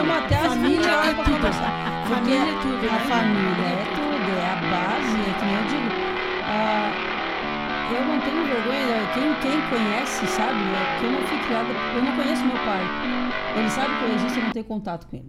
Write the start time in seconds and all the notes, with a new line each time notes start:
0.03 C3
0.27 F3
0.78 G#3
1.04 A3
1.29 E2
2.05 G2
2.31 G2
2.82 A#2
3.08 B2
3.33 A2 E3
3.58 A2 E3
3.84 A2 F#3
4.11 A2 F#3
4.36 A2 E3
4.62 A2 E3
4.88 A2 F#3
5.14 A2 F#3
5.41 A2 E3
5.64 A2 E3
5.89 A2 F#3
6.16 A2 F#3
6.41 A2 E3
6.65 A2 E3
6.91 A2 F#3
7.17 A2 F#3
7.42 D3 A3
7.68 D3 A3
7.94 D3 B3
8.20 D3 B3
8.45 D3 A3
8.70 D3 A3
8.95 D3 B3
9.20 D3 B3
9.45 A2 E3
9.72 A2 E3
9.98 A2 F#3
10.22 A2 F#3
10.48 A2 E3
10.74 A2 E3
11.00 A2 F#3
11.25 A2 F#3
11.50 D3 A3
11.75 D3 A3
12.03 D3 B3
12.28 D3 B3
12.54 D3 A3
12.79 D3 A3
13.03 D3 B3
13.30 D3 B3
13.55 D3 A3
13.81 D3 A3
14.06 D3 B3
14.32 D3 B3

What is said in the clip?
temos até as Família 20 horas é conversar. Família é tudo, A né? família, Família é, é tudo. tudo. é a base. É que nem eu digo. ah, eu não tenho vergonha. Quem, quem conhece sabe que eu não fui criada. Eu não conheço meu pai. Ele sabe que eu existo, eu não tenho contato com ele.